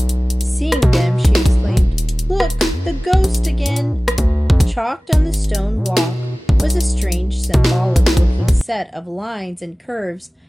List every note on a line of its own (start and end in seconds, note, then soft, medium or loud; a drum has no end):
0.00 0.79 B1 loud
0.09 closed hi-hat medium
0.30 closed hi-hat medium
0.41 closed hi-hat medium
0.72 cross-stick loud
0.72 closed hi-hat medium
0.82 1.23 B2 loud
0.82 kick loud
0.82 closed hi-hat medium
0.93 snare medium
1.25 1.45 B1 loud
1.25 kick medium
1.25 closed hi-hat medium
1.35 snare loud
1.46 1.68 B1 loud
1.46 kick loud
1.46 closed hi-hat medium
1.67 1.77 B2 loud
1.77 2.73 D#1 loud
1.77 kick loud
1.77 closed hi-hat medium
1.98 closed hi-hat medium
2.09 closed hi-hat soft
2.19 closed hi-hat medium
2.40 cross-stick loud
2.50 closed hi-hat medium
2.61 snare loud
2.61 closed hi-hat medium
2.72 2.89 F#2 loud
2.87 3.02 D#1 loud
3.13 3.24 D#1 loud
3.13 kick loud
3.24 3.67 A#1 loud
3.24 closed hi-hat medium
3.35 closed hi-hat medium
3.45 closed hi-hat medium
3.66 3.94 A#2 loud
3.66 closed hi-hat medium
3.76 closed hi-hat medium
3.92 4.17 A#1 loud
4.08 cross-stick loud
4.08 closed hi-hat medium
4.18 4.49 D2 loud
4.18 kick medium
4.18 closed hi-hat medium
4.50 4.60 F2 loud
4.50 kick loud
4.60 4.71 A#1 loud
4.60 kick medium
4.60 closed hi-hat medium
5.13 5.77 G#1 loud
5.13 kick loud
5.13 closed hi-hat medium
5.34 closed hi-hat medium
5.44 closed hi-hat soft
5.55 closed hi-hat medium
5.76 6.36 B2 medium
5.86 closed hi-hat medium
5.97 snare loud
5.97 closed hi-hat medium
6.49 6.59 G#1 loud
6.49 kick loud
6.60 7.50 B1 loud
6.60 closed hi-hat medium
6.70 closed hi-hat medium
6.81 closed hi-hat medium
7.02 closed hi-hat medium
7.12 closed hi-hat medium
7.44 closed hi-hat medium
7.54 7.94 B2 loud
7.54 kick loud
7.54 closed hi-hat medium
7.64 snare medium
7.96 8.16 B1 loud
7.96 kick medium
7.96 closed hi-hat medium
8.06 snare loud
8.17 8.40 B1 loud
8.17 kick loud
8.17 closed hi-hat medium
8.38 8.48 B2 medium
8.48 8.61 D#1 loud
8.48 kick loud
8.48 closed hi-hat medium